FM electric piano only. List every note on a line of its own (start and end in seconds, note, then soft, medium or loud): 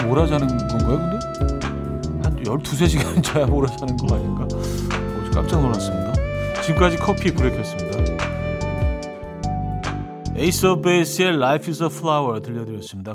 0.00 0.74 D3 medium
0.00 0.75 C4 medium
0.00 0.76 F4 medium
0.00 0.77 G4 medium
0.00 0.78 E5 medium
0.76 4.03 C#3 medium
0.76 4.04 B3 medium
0.80 4.05 E4 medium
0.80 4.06 F#4 medium
0.85 4.07 E5 medium
4.04 7.31 G3 medium
4.04 7.33 F4 medium
4.09 7.35 A#3 medium
4.09 7.34 A4 medium
4.14 7.36 C5 medium
7.33 10.60 E3 medium
7.33 10.61 D4 medium
7.38 10.63 F#4 medium
7.38 10.64 G4 medium
7.43 10.65 A4 medium
10.62 12.87 D3 medium
10.62 12.87 A3 medium
10.62 12.87 E4 medium
10.68 12.87 F4 medium
10.68 12.87 G4 medium
10.72 12.87 C5 medium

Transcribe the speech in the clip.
몰아자는 건가요, 근데? 한 12, 3시간 자야 몰아자는 거 아닌가? 어제 깜짝 놀랐습니다. 지금까지 coffee break였습니다. Ace of Base의 Life is a Flower 들려드렸습니다.